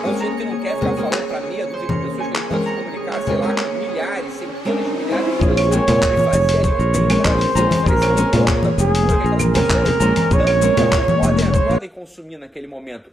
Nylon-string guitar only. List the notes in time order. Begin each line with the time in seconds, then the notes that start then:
0.05 G#3 C4 C#4 A#4
0.81 G#3 C4 C#4 A#4
0.97 G#3 C4 C#4 A#4
2.51 G#3 C4 C#4 A#4
3.27 G#3 C4 C#4 A#4
3.42 G#3 C4 C#4 A#4
4.65 G#3 C4 C#4 A#4
5.11 G#3 C4 C#4 C5
5.71 G#3 C4 C#4 A#4
5.87 G#3 C4 C#4 A#4
7.10 G#3 C4 C#4 A#4
7.55 G#3 C4 C#4 C5
8.16 G#3 C4 C#4 A#4
8.32 G#3 C4 C#4 A#4
9.54 G#3 C4 C#4 A#4
10.00 G#3 C4 C#4 C5
10.61 G#3 C4 C#4 A#4
10.77 G#3 C4 C#4 A#4